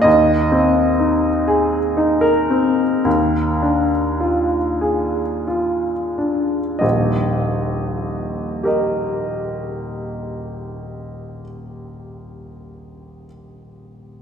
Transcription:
0.02 D#2 D#5
0.52 C4
1.00 D#4
1.48 G#4
1.97 D#4
2.21 A#4
2.50 C4
3.05 D#2
3.62 D4
4.20 F4
4.81 G#4
5.47 F4
6.18 D4
6.79 D#1 A#1 D#5
8.63 G4 A#4 D#5

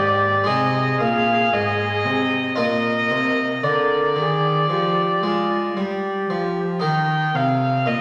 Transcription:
Already playing: G#2 D#4 G4 A#4 D5
0.00 G#2
0.44 G#3 D#4 G#4 D#5
0.48 C3 G#4
1.00 A#2 F5
1.53 G#2 D#5
2.05 C3
2.56 A#2 F4 A#4 D#5
3.10 C3
3.63 D3 A#4 D5
4.16 D#3 G#4
4.69 F3 G4
5.22 G#3 F4
5.76 G3 G4
6.29 F3
6.80 D#3 D#4 A#4 G5
7.34 C3 F5
7.86 A#2 D#5

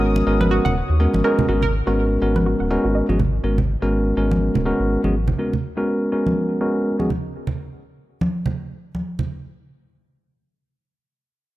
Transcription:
Already playing: G#1 G#3 B3 C#4 F#4 A#4 C#5 D#6
0.16 muted conga
0.27 G#1 G#3 B3 C#4 F#4 A#4
0.41 B4, high conga
0.51 F#4
0.65 D#1 F#5, low conga
0.90 D#2
1.00 G#3 B3 C#4 F#4 A#4
1.14 G#1, muted conga, high conga
1.24 G#3 B3 C#4 F#4 A#4
1.39 low conga
1.49 G#1 G#3 B3 C#4 F#4 A#4
1.62 A#4, low conga
1.87 G#1 G#3 B3 C#4 F#4 A#4
2.22 G#1 G#3 B3 C#4 F#4 A#4
2.36 B4, high conga
2.46 F#4
2.60 D#1 F#5
2.70 G#3 B3 C#4 F#4 A#4
2.85 G#1 F#4
2.95 D#5
3.09 G#1 G#3 B3 C#4 F#4 G#4, high conga
3.20 low conga
3.44 G#1 G#3 B3 C#4 F#4 A#4
3.58 low conga
3.82 G#1 G#3 B3 C#4 F#4 A#4
4.17 G#1 G#3 B3 C#4 F#4 A#4
4.31 high conga
4.55 D#1, low conga
4.66 G#3 B3 C#4 F#4 A#4
4.80 G#1
5.04 G#1 G#3 B3 C#4 F#4 G#4, high conga
5.28 low conga
5.39 G#3 B3 C#4 F#4 A#4
5.53 low conga
5.77 G#3 B3 C#4 F#4 A#4
6.12 G#3 B3 C#4 F#4 A#4
6.26 high conga
6.61 G#3 B3 C#4 F#4 A#4
6.99 G#3 B3 C#4 F#4 G#4, high conga
7.10 low conga
7.47 low conga
8.21 high conga
8.46 low conga
8.95 high conga
9.19 low conga

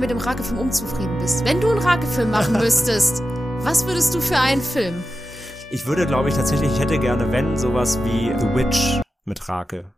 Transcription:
Already playing: F#1 F#2 F#3 A#3 C#4 B4
0.16 A#4
0.80 B1 B2 F#3 B3 D4 A#4
2.09 B4
4.63 D5
5.86 F#1 F#2 F#3 A3 C#4 C#5
8.21 F#1 F#2 G#3 B3 C#4 F5

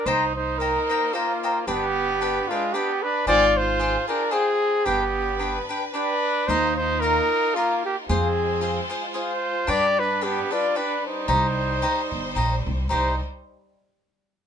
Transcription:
0.06 C2 A#3 D#4 C5 D#5 G5 A#5
0.36 D#4 C5
0.59 D#4 A#4 C5 D#5 G5 A#5
0.89 C5 D#5 G5 A#5
1.13 A#3 F4 C5 D#5 G5 A#5
1.43 C5 D#5 G5 A#5
1.66 G1 B3 D4 G4 B4 D5 G5
2.21 D4 B4 D5 G5
2.48 G#3 D4 F4 B4 D5 G5
2.73 B3 D4 G4 B4 D5 G5
3.03 D4 B4
3.26 G#1 F4 G#4 C5 D5 F5 G5
3.57 F4 C5
3.79 G#4 C5 F5 G5
4.08 D4 G#4 A#4 C5 F5 G5
4.31 C4 G#4 C5 F5 G5
4.85 G1 B3 D4 G4 B4 G5
5.39 D4 G4 B4 G5
5.69 D4 G4 B4 G5
5.93 D4 G4 B4 G5
6.47 D#2 D#4 F4 A#4 C5 D#5 F5
6.76 D#4 C5
7.01 D#4 F4 A#4 D#5 F5
7.55 A#3 F4 A#4 D#5 F5
7.85 A#3 G4
8.08 F2 G#3 C4 F4 G#4 C5 F5
8.61 F4 G#4 C5 F5
8.90 F4 G#4 C5 F5
9.14 F4 G#4 C5 F5
9.67 G2 G3 D4 G4 B4 D5
10.00 D4 B4
10.21 B3 D4 G4 B4 D5
10.51 D4 F4 G4 B4 D5
10.75 D4 G4 B4 D5
11.06 D#4 C5
11.28 C2 D#4 G4 C5 D#5
11.82 D#4 G4 C5 D#5
12.12 G1
12.35 A#1 D#4 G4 C5 D#5
12.66 C2
12.89 C2 G3 D#4 G4 C5 D#5

